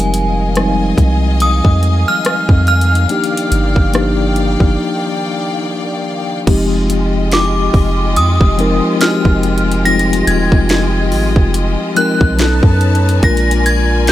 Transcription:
Already playing: 808-style bass F1, string section D#3 D#5 F5 G#5, tine electric piano F3 G3 G#3 C4 D#4 G4 A#4, synth bell G#5
0.00 closed hi-hat
0.14 closed hi-hat
0.55 tine electric piano F3 G3 G#3 C4 D#4, cross-stick, closed hi-hat
0.98 808-style bass C2, kick, closed hi-hat
1.40 synth bell D#6, closed hi-hat
1.65 808-style bass F2, kick
1.83 closed hi-hat
2.08 synth bell F6
2.25 cross-stick, closed hi-hat
2.49 808-style bass F2, kick
2.67 synth bell F6, closed hi-hat
2.81 closed hi-hat
2.95 closed hi-hat
3.08 tine electric piano F3 A#3 D4 D#4 G4, string section D5 G5, closed hi-hat
3.24 closed hi-hat
3.37 closed hi-hat
3.52 808-style bass G1, closed hi-hat
3.76 808-style bass G1, kick
3.93 tine electric piano F3 A#3 D4 D#4 G4, cross-stick, closed hi-hat
4.36 closed hi-hat
4.60 808-style bass G1, kick
6.47 808-style bass F1, tine electric piano F3 G#3 C4 D#4 G4, string section G#3 F4 G4 D#5, kick, closed hi-hat, crash
6.90 closed hi-hat
7.32 synth bell D6, snare, closed hi-hat
7.74 808-style bass F1, kick, open hi-hat
8.16 808-style bass F2, synth bell D#6, closed hi-hat
8.41 808-style bass F1, kick
8.58 tine electric piano F3 G#3 C4 D#4 A#4, closed hi-hat
9.01 tine electric piano G#3 C4 D#4 F#4, synth bell F6, snare, closed hi-hat
9.09 tine electric piano G4
9.25 808-style bass F1, kick
9.43 closed hi-hat, open hi-hat
9.58 closed hi-hat
9.72 closed hi-hat
9.85 tine electric piano F3 G3 C4 D#4 F4, string section D#5, synth bell A#6, closed hi-hat
9.92 tine electric piano G#3
9.99 closed hi-hat
10.13 closed hi-hat
10.27 808-style bass D#1, synth bell G#6, closed hi-hat
10.52 808-style bass F1, kick
10.69 snare, closed hi-hat
11.12 808-style bass G#1, open hi-hat
11.36 808-style bass F1, kick
11.54 closed hi-hat
11.95 tine electric piano F3 G#3 C4 D#4 A#4, synth bell F#6, closed hi-hat
12.21 808-style bass B1, kick
12.37 tine electric piano F#3 B3 C#4 D#4 A4, string section D#4 B4 C#5 A5, snare, closed hi-hat
12.63 808-style bass F#2, kick
12.81 closed hi-hat, open hi-hat
12.95 closed hi-hat
13.09 closed hi-hat
13.22 808-style bass A#1, tine electric piano G#3 A#3 D4 F4 A#4, string section F4 A#4 D5 G#5, synth bell A#6, kick, closed hi-hat
13.37 closed hi-hat
13.51 closed hi-hat
13.66 synth bell G#6, closed hi-hat
14.07 closed hi-hat

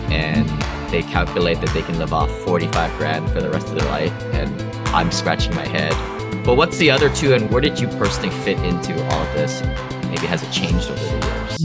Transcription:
Already playing: string section D3 D4 F4 A4
0.08 fingered electric bass D2, clean electric guitar D3 A3 D4 F4 D5, kick, closed hi-hat
0.22 closed hi-hat
0.35 fingered electric bass A1, closed hi-hat
0.47 fingered electric bass A1, clean electric guitar D3 A3 D4 F4 D5, closed hi-hat
0.61 fingered electric bass D2, kick, clap, closed hi-hat
0.74 closed hi-hat
0.87 fingered electric bass A1, clean electric guitar D3 A3 D4 F4 D5, closed hi-hat
1.01 closed hi-hat
1.14 fingered electric bass D2, kick, closed hi-hat
1.27 clean electric guitar D3 A3 D4 F4 D5, clap, closed hi-hat
1.41 fingered electric bass A1, clean electric guitar D3 A3 D4 F4 D5, closed hi-hat
1.54 fingered electric bass A1, clean electric guitar D3 A3 D4 F4 D5, closed hi-hat
1.68 fingered electric bass D2, kick, clap, closed hi-hat
1.81 clean electric guitar D3 A3 D4 F4 D5, closed hi-hat
1.94 fingered electric bass A1, closed hi-hat
2.07 fingered electric bass A1, closed hi-hat
2.20 fingered electric bass A1, clean electric guitar A2 A3 C4 E4 B4, string section A3 C4 E4 B4, alto saxophone A4, kick, closed hi-hat
2.47 fingered electric bass A2, alto saxophone G4, closed hi-hat
2.60 clean electric guitar A2 A3 C4 E4 B4, fingered electric bass A2, closed hi-hat
2.74 fingered electric bass A1, kick, clap, closed hi-hat
2.87 closed hi-hat
3.00 clean electric guitar A2 A3 C4 E4 B4, fingered electric bass A2, closed hi-hat
3.14 closed hi-hat
3.27 fingered electric bass A1, alto saxophone B4, kick, closed hi-hat
3.40 clean electric guitar A2 A3 C4 E4 B4, closed hi-hat, high tom
3.53 fingered electric bass A2, alto saxophone G4, closed hi-hat, high tom
3.66 fingered electric bass A2, closed hi-hat
3.80 fingered electric bass A1, clean electric guitar A2 A3 C4 E4 B4, alto saxophone A4, kick, clap, closed hi-hat
3.94 closed hi-hat
4.06 fingered electric bass A2, alto saxophone B4, closed hi-hat
4.20 fingered electric bass A2, closed hi-hat
4.33 fingered electric bass A1, clean electric guitar A2 A3 C4 E4 B4, alto saxophone F4, kick, closed hi-hat
4.46 closed hi-hat, high tom
4.59 fingered electric bass A2, alto saxophone E4, closed hi-hat
4.72 clean electric guitar A2 A3 C4 E4 B4, fingered electric bass A2, closed hi-hat
4.86 fingered electric bass A1, kick, clap, closed hi-hat
4.99 closed hi-hat
5.12 clean electric guitar A2 A3 C4 E4 B4, fingered electric bass A2, closed hi-hat, high tom
5.25 closed hi-hat
5.39 fingered electric bass A1, kick, closed hi-hat
5.52 clean electric guitar A2 A3 C4 E4 B4, clap, closed hi-hat
5.65 fingered electric bass A2, alto saxophone G4, closed hi-hat
5.78 fingered electric bass A2, closed hi-hat, high tom
5.92 fingered electric bass A1, clean electric guitar A2 A3 C4 E4 B4, kick, clap, closed hi-hat
6.05 closed hi-hat
6.19 fingered electric bass A2, alto saxophone A4, closed hi-hat
6.32 fingered electric bass A2, closed hi-hat, high tom
6.45 fingered electric bass C2, clean electric guitar C3 G3 C4 E4 C5, string section C4 G4, kick, closed hi-hat
6.72 fingered electric bass C3, alto saxophone A4, closed hi-hat
6.85 clean electric guitar C3 G3 C4 E4 C5, fingered electric bass C3, closed hi-hat
6.98 fingered electric bass C2, kick, clap, closed hi-hat
7.11 closed hi-hat
7.25 clean electric guitar C3 G3 C4 E4 C5, fingered electric bass C3, alto saxophone C5, closed hi-hat
7.38 closed hi-hat
7.52 fingered electric bass C2, alto saxophone B4, kick, closed hi-hat
7.65 clean electric guitar C3 G3 C4 E4 E5, closed hi-hat, high tom
7.78 fingered electric bass C3, closed hi-hat, high tom
7.91 fingered electric bass C3, closed hi-hat
8.04 fingered electric bass C2, clean electric guitar C3 G3 C4 E4 C5, alto saxophone B4, kick, clap, closed hi-hat
8.18 closed hi-hat
8.31 fingered electric bass C3, alto saxophone A4, closed hi-hat
8.44 fingered electric bass C3, closed hi-hat
8.57 fingered electric bass C2, clean electric guitar C3 G3 C4 E4 C5, alto saxophone G4, kick, closed hi-hat
8.71 closed hi-hat, high tom
8.84 fingered electric bass C3, alto saxophone C5, closed hi-hat
8.97 clean electric guitar C3 G3 C4 E4 C5, fingered electric bass C3, closed hi-hat
9.11 fingered electric bass C2, kick, clap, closed hi-hat
9.24 closed hi-hat
9.37 clean electric guitar C3 G3 C4 E4 C5, fingered electric bass C3, closed hi-hat, high tom
9.50 closed hi-hat
9.64 fingered electric bass C2, kick, closed hi-hat, reverse cymbal
9.76 clean electric guitar C3 G3 C4 E4 C5, clap, closed hi-hat
9.90 clean electric guitar C3 G3 C4 E4 C5, fingered electric bass C3, closed hi-hat
10.03 clean electric guitar C3 G3 C4 E4 C5, fingered electric bass C3, closed hi-hat, high tom
10.17 clap, closed hi-hat
10.29 clean electric guitar C3 G3 C4 E4 C5, closed hi-hat
10.44 closed hi-hat
10.57 closed hi-hat, high tom
10.69 fingered electric bass A1, clean electric guitar A2 A3 C4 E4 C5, string section C4 E4 A4, alto saxophone B4, kick, closed hi-hat, crash
10.97 fingered electric bass A2, alto saxophone C5, open hi-hat
11.10 clean electric guitar A2 A3 C4 E4 C5, fingered electric bass A2, kick, closed hi-hat
11.23 fingered electric bass A1, kick, clap, closed hi-hat
11.36 closed hi-hat
11.49 clean electric guitar A2 A3 C4 E4 C5, fingered electric bass A2, open hi-hat

